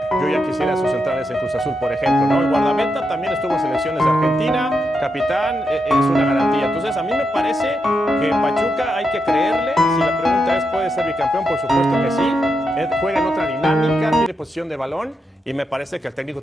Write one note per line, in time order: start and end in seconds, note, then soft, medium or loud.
0.00 0.12 D#5 medium
0.11 0.37 F#3 soft
0.11 0.37 B5 medium
0.35 0.61 D#4 soft
0.35 0.61 D#5 soft
0.60 0.86 F#3 medium
0.60 0.86 F#5 medium
0.84 1.10 D#5 medium
1.09 1.33 E5 soft
1.34 1.59 D#5 medium
1.58 1.83 F#5 medium
1.82 2.06 D#5 medium
2.06 2.29 C#3 medium
2.06 2.31 G#5 medium
2.30 2.55 C#4 medium
2.30 2.55 E5 medium
2.54 2.80 G#3 medium
2.54 2.79 G#5 medium
2.79 3.04 E5 medium
3.02 3.27 F#5 soft
3.27 3.52 E5 medium
3.50 3.75 D#4 soft
3.50 3.76 G#5 medium
3.75 3.99 E5 medium
4.00 4.23 D#3 medium
4.00 4.25 C6 medium
4.23 4.48 D#4 soft
4.23 4.48 D#5 soft
4.48 4.73 C4 medium
4.48 4.73 F#5 medium
4.72 4.97 D#5 medium
4.95 5.19 F5 medium
5.20 5.45 D#5 medium
5.43 5.68 F#5 medium
5.67 5.91 D#5 medium
5.91 6.14 C#3 medium
5.91 6.16 C#6 medium
6.15 6.40 C#4 medium
6.15 6.40 E5 medium
6.39 6.64 G#3 medium
6.39 6.64 G#5 medium
6.63 6.88 E5 medium
6.87 7.11 F#5 medium
7.11 7.36 E5 medium
7.35 7.59 D#4 soft
7.35 7.61 G#5 medium
7.60 7.85 E5 medium
7.84 8.09 G#3 medium
7.84 8.09 C#6 medium
8.07 8.33 C#4 medium
8.07 8.33 E5 medium
8.32 8.57 G#3 medium
8.32 8.57 G#5 medium
8.56 8.81 E5 medium
8.80 9.04 F#5 medium
9.04 9.30 E5 medium
9.28 9.52 D#4 medium
9.28 9.54 G#5 medium
9.52 9.77 E5 medium
9.77 10.01 E3 medium
9.77 10.02 B5 medium
10.01 10.27 E5 medium
10.25 10.51 B3 medium
10.25 10.51 G#5 medium
10.49 10.75 E5 medium
10.73 10.98 F#5 medium
10.98 11.23 E5 medium
11.21 11.47 G#5 medium
11.46 11.70 E5 medium
11.69 11.93 C#3 medium
11.69 11.95 A#5 medium
11.93 12.19 A#3 medium
11.93 12.19 E5 medium
12.18 12.44 C#4 medium
12.18 12.44 A#5 medium
12.43 12.68 E5 medium
12.67 12.91 F#5 medium
12.92 13.17 E5 medium
13.15 13.40 D#4 medium
13.15 13.41 A#5 medium
13.40 13.64 E5 medium
13.63 13.87 D#3 medium
13.63 13.89 G5 medium
13.88 14.13 D#4 medium
13.88 14.14 D#5 medium
14.12 14.26 A#3 medium
14.12 14.26 A#5 loud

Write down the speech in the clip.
yo ya quisiera esos centrales en Cruz Azul, por ejemplo, ¿no? El guardameta también estuvo en selecciones de Argentina, capitán, e, e, es una garantía. Entonces, a mí me parece que Pachuca hay que creerle. Si la pregunta es, ¿puede ser bicampeón? Por supuesto que sí. Eh, juega en otra dinámica, tiene posición de balón y me parece que el técnico